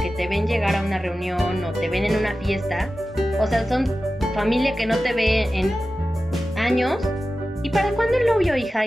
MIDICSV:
0, 0, Header, 1, 6, 480
1, 0, Start_track
1, 0, Tempo, 704225
1, 952, Time_signature, 4, 2, 24, 8
1, 5932, End_track
2, 0, Start_track
2, 0, Title_t, "Nylon-string guitar"
2, 0, Program_c, 0, 24
2, 0, Note_on_c, 0, 69, 85
2, 458, Note_off_c, 0, 69, 0
2, 461, Note_on_c, 0, 73, 99
2, 918, Note_off_c, 0, 73, 0
2, 952, Note_on_c, 0, 74, 96
2, 1175, Note_off_c, 0, 74, 0
2, 1193, Note_on_c, 0, 71, 101
2, 1644, Note_off_c, 0, 71, 0
2, 2162, Note_on_c, 0, 67, 82
2, 2875, Note_off_c, 0, 67, 0
2, 2878, Note_on_c, 0, 69, 109
2, 3356, Note_off_c, 0, 69, 0
2, 3359, Note_on_c, 0, 71, 98
2, 3837, Note_off_c, 0, 71, 0
2, 3840, Note_on_c, 0, 69, 79
2, 4562, Note_off_c, 0, 69, 0
2, 4565, Note_on_c, 0, 67, 84
2, 5252, Note_off_c, 0, 67, 0
2, 5932, End_track
3, 0, Start_track
3, 0, Title_t, "Ukulele"
3, 0, Program_c, 1, 24
3, 0, Note_on_c, 1, 61, 38
3, 0, Note_on_c, 1, 64, 52
3, 0, Note_on_c, 1, 73, 59
3, 93, Note_off_c, 1, 73, 0
3, 101, Note_on_c, 1, 73, 55
3, 105, Note_off_c, 1, 64, 0
3, 113, Note_on_c, 1, 64, 46
3, 115, Note_off_c, 1, 61, 0
3, 123, Note_on_c, 1, 61, 43
3, 220, Note_off_c, 1, 61, 0
3, 221, Note_on_c, 1, 69, 47
3, 227, Note_off_c, 1, 64, 0
3, 227, Note_off_c, 1, 73, 0
3, 229, Note_on_c, 1, 61, 62
3, 235, Note_on_c, 1, 64, 58
3, 241, Note_on_c, 1, 73, 61
3, 334, Note_off_c, 1, 73, 0
3, 340, Note_off_c, 1, 64, 0
3, 342, Note_on_c, 1, 73, 73
3, 347, Note_off_c, 1, 69, 0
3, 348, Note_off_c, 1, 61, 0
3, 348, Note_on_c, 1, 64, 60
3, 356, Note_on_c, 1, 61, 68
3, 358, Note_on_c, 1, 69, 50
3, 695, Note_off_c, 1, 69, 0
3, 703, Note_on_c, 1, 69, 55
3, 705, Note_off_c, 1, 61, 0
3, 707, Note_off_c, 1, 73, 0
3, 710, Note_off_c, 1, 64, 0
3, 713, Note_on_c, 1, 61, 60
3, 717, Note_on_c, 1, 64, 65
3, 728, Note_on_c, 1, 73, 61
3, 815, Note_off_c, 1, 73, 0
3, 823, Note_on_c, 1, 73, 56
3, 826, Note_off_c, 1, 64, 0
3, 828, Note_off_c, 1, 69, 0
3, 832, Note_off_c, 1, 61, 0
3, 834, Note_on_c, 1, 64, 50
3, 845, Note_on_c, 1, 61, 49
3, 947, Note_off_c, 1, 73, 0
3, 947, Note_on_c, 1, 71, 74
3, 950, Note_off_c, 1, 61, 0
3, 952, Note_on_c, 1, 62, 71
3, 953, Note_off_c, 1, 64, 0
3, 958, Note_on_c, 1, 67, 82
3, 961, Note_on_c, 1, 74, 84
3, 1172, Note_off_c, 1, 71, 0
3, 1180, Note_off_c, 1, 62, 0
3, 1180, Note_on_c, 1, 71, 68
3, 1187, Note_off_c, 1, 67, 0
3, 1188, Note_on_c, 1, 62, 68
3, 1194, Note_off_c, 1, 74, 0
3, 1195, Note_on_c, 1, 67, 72
3, 1202, Note_on_c, 1, 74, 74
3, 1413, Note_off_c, 1, 71, 0
3, 1418, Note_off_c, 1, 62, 0
3, 1421, Note_on_c, 1, 71, 72
3, 1425, Note_off_c, 1, 67, 0
3, 1426, Note_on_c, 1, 62, 78
3, 1428, Note_off_c, 1, 74, 0
3, 1433, Note_on_c, 1, 67, 85
3, 1437, Note_on_c, 1, 74, 84
3, 1651, Note_off_c, 1, 71, 0
3, 1659, Note_off_c, 1, 62, 0
3, 1659, Note_on_c, 1, 71, 58
3, 1665, Note_off_c, 1, 67, 0
3, 1667, Note_on_c, 1, 62, 56
3, 1672, Note_off_c, 1, 74, 0
3, 1674, Note_on_c, 1, 67, 62
3, 1680, Note_on_c, 1, 74, 61
3, 1775, Note_off_c, 1, 74, 0
3, 1783, Note_on_c, 1, 74, 60
3, 1785, Note_off_c, 1, 71, 0
3, 1787, Note_off_c, 1, 67, 0
3, 1789, Note_off_c, 1, 62, 0
3, 1796, Note_on_c, 1, 67, 50
3, 1805, Note_on_c, 1, 62, 47
3, 2014, Note_off_c, 1, 74, 0
3, 2022, Note_on_c, 1, 74, 55
3, 2025, Note_off_c, 1, 67, 0
3, 2033, Note_on_c, 1, 67, 51
3, 2034, Note_off_c, 1, 62, 0
3, 2042, Note_on_c, 1, 62, 40
3, 2142, Note_off_c, 1, 62, 0
3, 2142, Note_on_c, 1, 71, 59
3, 2146, Note_off_c, 1, 74, 0
3, 2147, Note_off_c, 1, 67, 0
3, 2151, Note_on_c, 1, 62, 56
3, 2155, Note_on_c, 1, 67, 66
3, 2162, Note_on_c, 1, 74, 63
3, 2258, Note_off_c, 1, 74, 0
3, 2264, Note_off_c, 1, 67, 0
3, 2266, Note_off_c, 1, 71, 0
3, 2267, Note_on_c, 1, 74, 75
3, 2268, Note_off_c, 1, 62, 0
3, 2272, Note_on_c, 1, 67, 65
3, 2276, Note_on_c, 1, 62, 62
3, 2281, Note_on_c, 1, 71, 49
3, 2616, Note_off_c, 1, 71, 0
3, 2624, Note_off_c, 1, 62, 0
3, 2624, Note_on_c, 1, 71, 66
3, 2629, Note_off_c, 1, 74, 0
3, 2631, Note_off_c, 1, 67, 0
3, 2632, Note_on_c, 1, 62, 60
3, 2641, Note_on_c, 1, 67, 66
3, 2646, Note_on_c, 1, 74, 66
3, 2735, Note_off_c, 1, 74, 0
3, 2743, Note_on_c, 1, 74, 59
3, 2746, Note_off_c, 1, 67, 0
3, 2747, Note_off_c, 1, 71, 0
3, 2751, Note_off_c, 1, 62, 0
3, 2754, Note_on_c, 1, 67, 57
3, 2766, Note_on_c, 1, 62, 47
3, 2865, Note_on_c, 1, 69, 82
3, 2867, Note_off_c, 1, 74, 0
3, 2869, Note_off_c, 1, 62, 0
3, 2872, Note_off_c, 1, 67, 0
3, 2872, Note_on_c, 1, 61, 76
3, 2877, Note_on_c, 1, 64, 74
3, 2882, Note_on_c, 1, 73, 82
3, 3102, Note_off_c, 1, 69, 0
3, 3108, Note_off_c, 1, 61, 0
3, 3111, Note_on_c, 1, 69, 69
3, 3114, Note_off_c, 1, 64, 0
3, 3116, Note_off_c, 1, 73, 0
3, 3116, Note_on_c, 1, 61, 57
3, 3124, Note_on_c, 1, 64, 63
3, 3131, Note_on_c, 1, 73, 62
3, 3344, Note_off_c, 1, 69, 0
3, 3350, Note_off_c, 1, 61, 0
3, 3352, Note_on_c, 1, 69, 81
3, 3356, Note_off_c, 1, 64, 0
3, 3358, Note_on_c, 1, 61, 87
3, 3361, Note_off_c, 1, 73, 0
3, 3364, Note_on_c, 1, 64, 95
3, 3369, Note_on_c, 1, 73, 85
3, 3580, Note_off_c, 1, 69, 0
3, 3588, Note_on_c, 1, 69, 55
3, 3589, Note_off_c, 1, 61, 0
3, 3597, Note_off_c, 1, 64, 0
3, 3597, Note_on_c, 1, 61, 66
3, 3600, Note_off_c, 1, 73, 0
3, 3604, Note_on_c, 1, 64, 63
3, 3609, Note_on_c, 1, 73, 68
3, 3704, Note_off_c, 1, 73, 0
3, 3709, Note_off_c, 1, 69, 0
3, 3713, Note_on_c, 1, 73, 58
3, 3714, Note_off_c, 1, 61, 0
3, 3715, Note_off_c, 1, 64, 0
3, 3723, Note_on_c, 1, 64, 48
3, 3736, Note_on_c, 1, 61, 53
3, 3941, Note_off_c, 1, 73, 0
3, 3949, Note_on_c, 1, 73, 47
3, 3952, Note_off_c, 1, 64, 0
3, 3960, Note_on_c, 1, 64, 50
3, 3963, Note_off_c, 1, 61, 0
3, 3972, Note_on_c, 1, 61, 43
3, 4070, Note_off_c, 1, 73, 0
3, 4071, Note_off_c, 1, 61, 0
3, 4072, Note_on_c, 1, 69, 55
3, 4076, Note_off_c, 1, 64, 0
3, 4079, Note_on_c, 1, 61, 68
3, 4088, Note_on_c, 1, 64, 61
3, 4092, Note_on_c, 1, 73, 64
3, 4189, Note_off_c, 1, 73, 0
3, 4191, Note_off_c, 1, 69, 0
3, 4193, Note_off_c, 1, 64, 0
3, 4195, Note_off_c, 1, 61, 0
3, 4197, Note_on_c, 1, 73, 60
3, 4202, Note_on_c, 1, 64, 65
3, 4207, Note_on_c, 1, 61, 58
3, 4211, Note_on_c, 1, 69, 55
3, 4544, Note_off_c, 1, 69, 0
3, 4552, Note_on_c, 1, 69, 51
3, 4554, Note_off_c, 1, 73, 0
3, 4555, Note_off_c, 1, 61, 0
3, 4557, Note_off_c, 1, 64, 0
3, 4563, Note_on_c, 1, 61, 62
3, 4568, Note_on_c, 1, 64, 71
3, 4576, Note_on_c, 1, 73, 58
3, 4664, Note_off_c, 1, 73, 0
3, 4672, Note_off_c, 1, 69, 0
3, 4672, Note_on_c, 1, 73, 64
3, 4676, Note_off_c, 1, 64, 0
3, 4677, Note_off_c, 1, 61, 0
3, 4684, Note_on_c, 1, 64, 61
3, 4692, Note_on_c, 1, 61, 50
3, 4784, Note_on_c, 1, 71, 75
3, 4788, Note_off_c, 1, 61, 0
3, 4791, Note_on_c, 1, 62, 76
3, 4792, Note_off_c, 1, 64, 0
3, 4792, Note_off_c, 1, 73, 0
3, 4794, Note_on_c, 1, 67, 80
3, 4800, Note_on_c, 1, 74, 90
3, 5018, Note_off_c, 1, 71, 0
3, 5026, Note_off_c, 1, 62, 0
3, 5026, Note_on_c, 1, 71, 56
3, 5034, Note_off_c, 1, 67, 0
3, 5034, Note_on_c, 1, 62, 62
3, 5037, Note_off_c, 1, 74, 0
3, 5044, Note_on_c, 1, 67, 62
3, 5049, Note_on_c, 1, 74, 57
3, 5257, Note_off_c, 1, 71, 0
3, 5265, Note_off_c, 1, 62, 0
3, 5265, Note_on_c, 1, 71, 89
3, 5269, Note_off_c, 1, 67, 0
3, 5272, Note_off_c, 1, 74, 0
3, 5274, Note_on_c, 1, 62, 99
3, 5277, Note_on_c, 1, 67, 99
3, 5280, Note_on_c, 1, 74, 97
3, 5494, Note_off_c, 1, 71, 0
3, 5503, Note_on_c, 1, 71, 68
3, 5504, Note_off_c, 1, 62, 0
3, 5510, Note_off_c, 1, 67, 0
3, 5512, Note_on_c, 1, 62, 74
3, 5515, Note_off_c, 1, 74, 0
3, 5518, Note_on_c, 1, 67, 62
3, 5524, Note_on_c, 1, 74, 79
3, 5616, Note_off_c, 1, 74, 0
3, 5624, Note_on_c, 1, 74, 60
3, 5628, Note_off_c, 1, 67, 0
3, 5628, Note_off_c, 1, 71, 0
3, 5633, Note_off_c, 1, 62, 0
3, 5636, Note_on_c, 1, 67, 55
3, 5644, Note_on_c, 1, 62, 52
3, 5856, Note_off_c, 1, 74, 0
3, 5864, Note_on_c, 1, 74, 52
3, 5868, Note_off_c, 1, 67, 0
3, 5876, Note_off_c, 1, 62, 0
3, 5876, Note_on_c, 1, 67, 54
3, 5884, Note_on_c, 1, 62, 50
3, 5932, Note_off_c, 1, 62, 0
3, 5932, Note_off_c, 1, 67, 0
3, 5932, Note_off_c, 1, 74, 0
3, 5932, End_track
4, 0, Start_track
4, 0, Title_t, "Reed electric piano"
4, 0, Program_c, 2, 4
4, 0, Control_c, 2, 64, 127
4, 0, Note_on_c, 2, 57, 62
4, 0, Note_on_c, 2, 61, 54
4, 0, Note_on_c, 2, 64, 53
4, 0, Note_on_c, 2, 73, 63
4, 916, Note_off_c, 2, 57, 0
4, 920, Note_off_c, 2, 61, 0
4, 926, Note_off_c, 2, 64, 0
4, 930, Note_off_c, 2, 73, 0
4, 938, Note_on_c, 2, 59, 61
4, 947, Note_on_c, 2, 62, 55
4, 958, Note_on_c, 2, 67, 54
4, 960, Control_c, 2, 64, 0
4, 966, Note_on_c, 2, 74, 70
4, 1069, Control_c, 2, 64, 127
4, 2837, Note_off_c, 2, 59, 0
4, 2841, Note_off_c, 2, 62, 0
4, 2847, Note_off_c, 2, 67, 0
4, 2850, Note_off_c, 2, 74, 0
4, 2859, Note_on_c, 2, 57, 59
4, 2865, Note_on_c, 2, 61, 57
4, 2876, Note_on_c, 2, 64, 55
4, 2878, Control_c, 2, 64, 0
4, 2885, Note_on_c, 2, 73, 67
4, 2988, Control_c, 2, 64, 127
4, 4278, Note_off_c, 2, 57, 0
4, 4281, Note_off_c, 2, 61, 0
4, 4287, Note_off_c, 2, 64, 0
4, 4291, Note_off_c, 2, 73, 0
4, 4297, Note_on_c, 2, 57, 54
4, 4304, Note_on_c, 2, 61, 51
4, 4307, Note_on_c, 2, 64, 49
4, 4311, Note_on_c, 2, 73, 62
4, 4769, Note_on_c, 2, 59, 62
4, 4780, Note_on_c, 2, 62, 56
4, 4785, Note_off_c, 2, 57, 0
4, 4788, Note_off_c, 2, 61, 0
4, 4788, Note_on_c, 2, 67, 56
4, 4790, Note_off_c, 2, 64, 0
4, 4792, Note_off_c, 2, 73, 0
4, 4799, Control_c, 2, 64, 0
4, 4800, Note_on_c, 2, 74, 70
4, 4940, Control_c, 2, 64, 127
4, 5932, Note_off_c, 2, 59, 0
4, 5932, Note_off_c, 2, 62, 0
4, 5932, Note_off_c, 2, 67, 0
4, 5932, Note_off_c, 2, 74, 0
4, 5932, End_track
5, 0, Start_track
5, 0, Title_t, "Fingered electric bass"
5, 0, Program_c, 3, 33
5, 0, Note_on_c, 3, 37, 67
5, 204, Note_off_c, 3, 37, 0
5, 232, Note_on_c, 3, 40, 81
5, 924, Note_off_c, 3, 40, 0
5, 947, Note_on_c, 3, 31, 96
5, 1282, Note_off_c, 3, 31, 0
5, 1310, Note_on_c, 3, 35, 83
5, 1643, Note_off_c, 3, 35, 0
5, 1669, Note_on_c, 3, 31, 76
5, 2002, Note_off_c, 3, 31, 0
5, 2150, Note_on_c, 3, 38, 91
5, 2371, Note_off_c, 3, 38, 0
5, 2390, Note_on_c, 3, 35, 98
5, 2630, Note_on_c, 3, 31, 86
5, 2640, Note_off_c, 3, 35, 0
5, 2851, Note_off_c, 3, 31, 0
5, 2871, Note_on_c, 3, 33, 104
5, 3564, Note_off_c, 3, 33, 0
5, 3593, Note_on_c, 3, 37, 74
5, 4045, Note_off_c, 3, 37, 0
5, 4073, Note_on_c, 3, 40, 86
5, 4765, Note_off_c, 3, 40, 0
5, 4794, Note_on_c, 3, 31, 91
5, 5127, Note_off_c, 3, 31, 0
5, 5150, Note_on_c, 3, 35, 90
5, 5485, Note_off_c, 3, 35, 0
5, 5509, Note_on_c, 3, 31, 78
5, 5845, Note_off_c, 3, 31, 0
5, 5932, End_track
6, 0, Start_track
6, 0, Title_t, "Drums"
6, 105, Note_on_c, 9, 82, 55
6, 173, Note_off_c, 9, 82, 0
6, 226, Note_on_c, 9, 82, 44
6, 294, Note_off_c, 9, 82, 0
6, 340, Note_on_c, 9, 82, 54
6, 408, Note_off_c, 9, 82, 0
6, 463, Note_on_c, 9, 82, 68
6, 468, Note_on_c, 9, 38, 109
6, 531, Note_off_c, 9, 82, 0
6, 536, Note_off_c, 9, 38, 0
6, 587, Note_on_c, 9, 82, 58
6, 655, Note_off_c, 9, 82, 0
6, 831, Note_on_c, 9, 82, 49
6, 899, Note_off_c, 9, 82, 0
6, 943, Note_on_c, 9, 82, 65
6, 947, Note_on_c, 9, 36, 97
6, 1011, Note_off_c, 9, 82, 0
6, 1015, Note_off_c, 9, 36, 0
6, 1064, Note_on_c, 9, 82, 60
6, 1132, Note_off_c, 9, 82, 0
6, 1184, Note_on_c, 9, 82, 62
6, 1253, Note_off_c, 9, 82, 0
6, 1305, Note_on_c, 9, 82, 47
6, 1373, Note_off_c, 9, 82, 0
6, 1421, Note_on_c, 9, 82, 63
6, 1423, Note_on_c, 9, 38, 103
6, 1490, Note_off_c, 9, 82, 0
6, 1491, Note_off_c, 9, 38, 0
6, 1548, Note_on_c, 9, 82, 53
6, 1616, Note_off_c, 9, 82, 0
6, 1664, Note_on_c, 9, 82, 46
6, 1668, Note_on_c, 9, 36, 87
6, 1733, Note_off_c, 9, 82, 0
6, 1737, Note_off_c, 9, 36, 0
6, 1787, Note_on_c, 9, 82, 61
6, 1855, Note_off_c, 9, 82, 0
6, 1910, Note_on_c, 9, 36, 102
6, 1911, Note_on_c, 9, 82, 76
6, 1978, Note_off_c, 9, 36, 0
6, 1979, Note_off_c, 9, 82, 0
6, 2029, Note_on_c, 9, 82, 61
6, 2097, Note_off_c, 9, 82, 0
6, 2149, Note_on_c, 9, 82, 47
6, 2217, Note_off_c, 9, 82, 0
6, 2263, Note_on_c, 9, 82, 57
6, 2331, Note_off_c, 9, 82, 0
6, 2389, Note_on_c, 9, 82, 70
6, 2394, Note_on_c, 9, 38, 93
6, 2457, Note_off_c, 9, 82, 0
6, 2462, Note_off_c, 9, 38, 0
6, 2514, Note_on_c, 9, 82, 51
6, 2582, Note_off_c, 9, 82, 0
6, 2629, Note_on_c, 9, 36, 80
6, 2631, Note_on_c, 9, 82, 58
6, 2697, Note_off_c, 9, 36, 0
6, 2699, Note_off_c, 9, 82, 0
6, 2755, Note_on_c, 9, 82, 49
6, 2824, Note_off_c, 9, 82, 0
6, 2870, Note_on_c, 9, 36, 100
6, 2870, Note_on_c, 9, 82, 65
6, 2938, Note_off_c, 9, 36, 0
6, 2938, Note_off_c, 9, 82, 0
6, 2991, Note_on_c, 9, 82, 62
6, 3059, Note_off_c, 9, 82, 0
6, 3113, Note_on_c, 9, 82, 56
6, 3181, Note_off_c, 9, 82, 0
6, 3233, Note_on_c, 9, 82, 47
6, 3301, Note_off_c, 9, 82, 0
6, 3347, Note_on_c, 9, 82, 62
6, 3349, Note_on_c, 9, 38, 102
6, 3415, Note_off_c, 9, 82, 0
6, 3417, Note_off_c, 9, 38, 0
6, 3475, Note_on_c, 9, 82, 50
6, 3543, Note_off_c, 9, 82, 0
6, 3591, Note_on_c, 9, 36, 91
6, 3660, Note_off_c, 9, 36, 0
6, 3713, Note_on_c, 9, 38, 34
6, 3713, Note_on_c, 9, 82, 69
6, 3782, Note_off_c, 9, 38, 0
6, 3782, Note_off_c, 9, 82, 0
6, 3832, Note_on_c, 9, 36, 92
6, 3836, Note_on_c, 9, 82, 72
6, 3901, Note_off_c, 9, 36, 0
6, 3904, Note_off_c, 9, 82, 0
6, 3954, Note_on_c, 9, 82, 67
6, 4022, Note_off_c, 9, 82, 0
6, 4190, Note_on_c, 9, 82, 68
6, 4259, Note_off_c, 9, 82, 0
6, 4310, Note_on_c, 9, 82, 68
6, 4315, Note_on_c, 9, 38, 112
6, 4379, Note_off_c, 9, 82, 0
6, 4384, Note_off_c, 9, 38, 0
6, 4440, Note_on_c, 9, 82, 52
6, 4508, Note_off_c, 9, 82, 0
6, 4681, Note_on_c, 9, 82, 53
6, 4749, Note_off_c, 9, 82, 0
6, 4792, Note_on_c, 9, 36, 90
6, 4793, Note_on_c, 9, 82, 59
6, 4861, Note_off_c, 9, 36, 0
6, 4861, Note_off_c, 9, 82, 0
6, 4914, Note_on_c, 9, 82, 60
6, 4982, Note_off_c, 9, 82, 0
6, 5153, Note_on_c, 9, 82, 56
6, 5221, Note_off_c, 9, 82, 0
6, 5269, Note_on_c, 9, 82, 61
6, 5271, Note_on_c, 9, 38, 109
6, 5337, Note_off_c, 9, 82, 0
6, 5339, Note_off_c, 9, 38, 0
6, 5394, Note_on_c, 9, 82, 55
6, 5463, Note_off_c, 9, 82, 0
6, 5508, Note_on_c, 9, 82, 43
6, 5576, Note_off_c, 9, 82, 0
6, 5632, Note_on_c, 9, 82, 61
6, 5700, Note_off_c, 9, 82, 0
6, 5753, Note_on_c, 9, 36, 98
6, 5756, Note_on_c, 9, 82, 75
6, 5821, Note_off_c, 9, 36, 0
6, 5824, Note_off_c, 9, 82, 0
6, 5871, Note_on_c, 9, 82, 57
6, 5932, Note_off_c, 9, 82, 0
6, 5932, End_track
0, 0, End_of_file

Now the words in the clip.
que te ven llegar a una reunión o te ven en una fiesta. O sea, son familia que no te ve en años. ¿Y para cuándo el novio, hija?